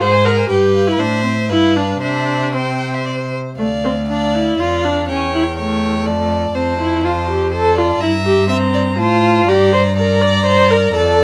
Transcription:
0.00 G#2 G#4 C5 F#5
0.12 C5 G#5
0.24 G#4 A#4 F#5
0.37 C5 G#5
0.49 G2 G4 B4 G5
0.74 F5
0.87 E4
0.99 A2 D4 C5 E5
1.24 C4
1.49 G2 E4 B4 F5
1.77 D4
2.01 C3 D4 C5 E5
2.54 C4 C5 G5
2.94 E5
3.06 D5
3.33 C5
3.58 D2 A3 D5 F5
3.85 C4
4.09 D4 D5 F5
4.34 E4
4.59 F2 F4 D5 F5
4.85 D4
5.08 E2 C#4 C#5 G5
5.34 E4
5.58 A3 C#5 G5
6.06 F2 D5 A5
6.55 F2 C4 C5 A5
6.80 E4
7.03 F4 C5 A5
7.30 G4
7.52 A4 C5 A5
7.76 F4 D5
8.01 G2 E4 E5 A#5
8.26 G4
8.49 C4 E5 A#5
8.74 D5
8.97 A2 F4 C5 A5
9.47 G2 G4 D5 A#5
9.73 C5
9.97 A#4 D5 A#5
10.21 D5
10.46 C5
10.71 A#4
10.94 F2 A4 D5 A5

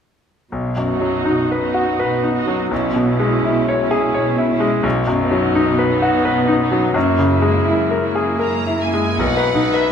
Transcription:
0.52 B1 B2
0.77 F#2
0.88 D#4 F#4
1.01 F#3
1.25 B2 D#4
1.51 B4
1.63 D#4 F#4
1.74 F#4
1.99 B2 B4
2.23 D#4
2.35 D#4 F#4
2.47 F#3
2.71 B1 B2 C#4 E4
2.95 B2
3.08 C#4 E4
3.19 G#3
3.44 B2 E4
3.68 C#5
3.81 C#4 E4
3.91 G#4
4.14 B2 C#5
4.38 E4
4.51 C#4 E4
4.60 G#3
4.83 B1 B2
5.07 F#2
5.19 B3 D#4
5.31 F#3
5.55 B2 D#4
5.79 B4
5.91 B3 D#4
6.02 F#4
6.25 B2 B4
6.47 D#4
6.60 B3 D#4
6.71 F#3
6.94 F#2 A#3 E4
7.18 C#3
7.31 A#3 E4
7.42 G#3
7.65 F#2 E4
7.91 A#4
8.03 A#3 E4
8.15 G#4
8.39 F#2 A#4 A#5
8.67 E4
8.80 A#3 E4 G#5
8.94 G#3
9.18 B1 B2 D#4 B4 F#5
9.37 B4
9.54 B1 B2 D#4 B4
9.72 B4 E5

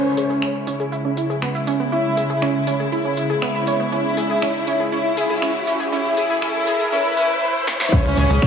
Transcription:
Already playing: C#3 G#3 C#4 E4, riser
0.17 G#4, open hi-hat, shaker
0.30 G#4, shaker
0.42 C#4, finger snap, shaker
0.67 C#4, open hi-hat, shaker
0.80 G#4, shaker
0.92 E4, shaker
1.05 C#4
1.17 E4, open hi-hat, shaker
1.30 G#4, shaker
1.42 B3, finger snap, shaker
1.55 E4, shaker
1.67 C#4, open hi-hat, shaker
1.80 B3, shaker
1.92 C#4 E4, shaker
2.17 G#4, open hi-hat, shaker
2.30 G#4, shaker
2.42 C#4, finger snap, shaker
2.67 C#4, open hi-hat, shaker
2.80 G#4, shaker
2.92 E4, shaker
3.05 C#4
3.17 E4, open hi-hat, shaker
3.30 G#4, shaker
3.42 B3, finger snap, shaker
3.55 E4, shaker
3.67 C#4, open hi-hat, shaker
3.80 B3, shaker
3.92 C#4 E4, shaker
4.17 G#4, open hi-hat, shaker
4.30 G#4, shaker
4.42 C#4, finger snap, shaker
4.67 C#4, open hi-hat, shaker
4.80 G#4, shaker
4.92 C#4 E4, shaker
5.17 G#4, open hi-hat, shaker
5.30 G#4, shaker
5.42 C#4, finger snap, shaker
5.55 shaker
5.67 C#4, open hi-hat, shaker
5.80 G#4, shaker
5.92 C#4 E4, shaker
6.05 shaker
6.17 G#4, open hi-hat, shaker
6.30 G#4, shaker
6.42 C#4 E4, finger snap, shaker
6.67 G#4, open hi-hat, shaker
6.80 G#4, shaker
6.92 C#4 E4, shaker
7.05 shaker
7.17 C#4 E4, open hi-hat, shaker
7.30 shaker
7.42 E4
7.67 E4, snare
7.80 snare
7.92 C#3 G#3 C#4 E4, kick, crash, impact, shaker
8.05 C#2
8.17 C#2 G#4, open hi-hat, shaker
8.30 C#2 G#4, shaker
8.42 C#4, finger snap, kick, shaker

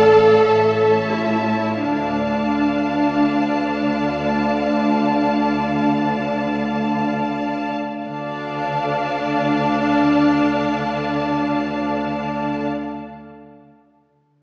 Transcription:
Already playing: A1 A2 A4 D5 F5 A5
0.44 A1 A2 C#5 E5 A5
1.11 E4
1.22 F4
1.31 E4
1.41 F4
1.51 E4
1.81 D2 D3 D4 D5 F5 A5
8.05 D2 D3 D4 D5 F5 A5

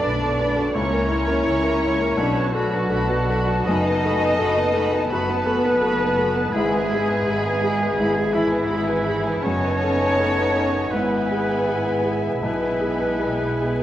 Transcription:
Already playing: F#2 D4 A4 B4 D5 A5
0.03 B1 A3 D4 B4 B5
0.21 B3 F#4 A4 A5
0.39 A3 D4 B4 B5
0.56 B3 F#4 A4 A5
0.74 C#2 A#3 C#4 E4 C#5 A#5 C#6
0.92 A#3 C#4 A#4 A#5
1.09 C#4 E4 C#6
1.27 A#3 C#4 A#4 A#5
1.44 C#2 C#4 E4 C#6
1.63 A#3 C#4 A#4 A#5
1.81 C#4 E4 C#6
2.00 A#3 C#4 A#4 A#5
2.17 B1 A3 D4 A5 B5
2.35 B3 F#4 B4 A5
2.53 F#3 A3 D4 F#4 A4 B5
2.71 B3 F#4 B4 A5
2.90 B1 A3 D4 A4 B5
3.07 B3 F#4 B4 A5
3.28 A3 D4 A4 B5
3.47 B3 F#4 B4 A5
3.66 F#1 F#2 A3 B3 D#4 F#4 D#5 B5
3.85 B3 D#4 B4 A5
4.03 A3 F#4 A4 B5
4.22 B3 D#4 B4 A5
4.39 F#1 A3 F#4 A4 B5
4.56 B3 D#4 B4 A5
4.74 A3 F#4 A4 B5
4.92 B3 D#4 B4 A5
5.10 F#1 F#3 A3 B3 F#4 B4 B5
5.28 B3 D#4 B4 A5
5.45 A3 F#4 A4 B5
5.62 B3 D#4 B4 A5
5.79 F#1 A3 F#4 A4 B5
5.97 B3 D#4 B4 A5
6.15 A3 F#4 A4 B5
6.33 B3 D#4 B4 A5
6.51 G#1 G#3 E4 G#4 E5 B5
6.55 G#2
6.70 B3 G#4 G#5
6.75 B4
6.88 G#3 E4 B5
6.92 G#4
7.07 B3 G#4 B4 G#5
7.25 G#1 G#3 E4 G#4 B5
7.43 B3 G#4 B4 G#5
7.62 G#3 E4 G#4 B5
7.79 B3 G#4 B4 G#5
7.97 G#1 G#2 G#3 E4 B5
8.13 B3 G#4 G#5
8.32 E3 G#3 E4 B5
8.49 B3 G#4 B4 G#5
8.67 G#1 G#3 E4 G#4 B5
8.86 B3 G#4 B4 G#5
9.05 G#3 E4 G#4 B5
9.25 B3 G#4 B4 G#5
9.42 F#1 B3 C#4 D#4 C#5 D#5 A5
9.46 F#2 A3 D#4
9.65 B4
9.84 A4
10.02 B4
10.20 A4
10.38 B4
10.56 A4
10.73 B4
10.91 G#1 G#2 G#3 B3 E4 B4 E5 G#5
11.13 B4
11.31 G#4
11.49 B4
11.68 G#4
11.86 B4
12.03 G#4
12.22 B4
12.43 B1 B2 G#3 B3 E4 B4 G#5
12.62 B4
12.80 G#4
13.00 B4
13.19 G#4
13.38 B4
13.61 G#4
13.79 B4

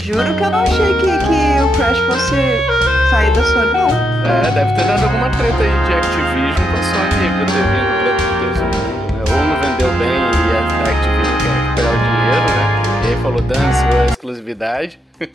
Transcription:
Already playing: F2
0.12 F#2 F#3 C4 D#4 G#4, kick, ride
0.18 D#4
0.53 F#4
0.66 D#2 G#3 A#3 C4 D#4 F#4, kick, hi-hat pedal, ride
0.71 A#4
1.04 G4, ride
1.20 C#2 G#3 C4 C#4 D#4 F4, kick, ride
1.25 G#4
1.38 snare
1.56 snare
1.60 A4
1.74 F2, kick, hi-hat pedal, ride
1.80 A#4
2.11 C5, snare, ride
2.27 C2, kick, ride
2.33 C#5
2.69 A#4
2.81 C#2, kick, hi-hat pedal, ride
2.86 C5
3.17 F#3 C#4 D#4 A#4
3.23 A4
3.34 D#2, kick, ride
3.39 A#4
3.74 F#4
3.88 A#1 D#4, hi-hat pedal, mid tom
4.25 G#3 A#3 C4 D#4 F#4, mid tom
4.29 F4
4.42 G#1 F#4, snare
4.77 F#3 C4 D#4 G#4, snare
4.94 C2 C4 D#4 F#4 G#4 C5 F#5, snare, hi-hat pedal
5.33 kick, crash
5.48 C#2 C#3 F3 G#3 C4 D#4 F4 G#4 C5 F5, kick
5.87 muted upright bass stroke
6.03 D#2, kick, hi-hat pedal, ride
6.55 F2 G#3 C4 D#4 F4 G#4 D#5, kick, ride
6.75 snare
6.92 snare
7.11 F#2, kick, hi-hat pedal, ride
7.45 G3 A#3 C#4 F4 G4 A#4 C#5 G5, snare, ride
7.50 F4
7.65 G2
8.18 F2, kick, snare, hi-hat pedal, ride
8.56 G3 C4 E4 A#4, kick
8.72 G2, kick, snare, ride
9.09 kick
9.26 E2 A#3 E4 G4 A#4 C5 G5, kick, hi-hat pedal, ride
9.62 muted upright bass stroke, snare, ride
9.80 F2 G#3 C4 F4 F5, kick, ride
9.84 D#4 G#4 C5
10.16 muted upright bass stroke
10.33 D#2, kick, hi-hat pedal, ride
10.68 F3 C4 D#4 G#4, ride
10.85 C#2 G#3 C4 D#4, kick, ride
10.91 C4 F4 G#4 D#5
11.23 muted upright bass stroke, snare
11.39 C2, kick, hi-hat pedal, ride
11.77 D3 F3 G#3, snare, ride
11.82 F4 A#4 D5 G#5
11.93 A#1
12.31 snare
12.47 G#1, kick, hi-hat pedal, ride
12.84 F3 A#3 D4 G#4, ride
13.01 A#1, kick, snare
13.38 kick
13.54 C2 G#3 D4 F#4 G#4 A#4 F#5, kick, hi-hat pedal, ride
13.91 ride
14.07 D#2 A#3 C#4 F#4, kick, ride
14.11 F#4 A#4 F5

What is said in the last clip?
Juro que eu não achei que, que o Crash fosse sair da Sony, não. É, deve ter dado alguma treta aí de Activision com a Sony aí pra ter vindo pra Deus Imundo, né? Ou não vendeu bem e a Activision quer recuperar o dinheiro, né? E aí falou, dane-se a exclusividade.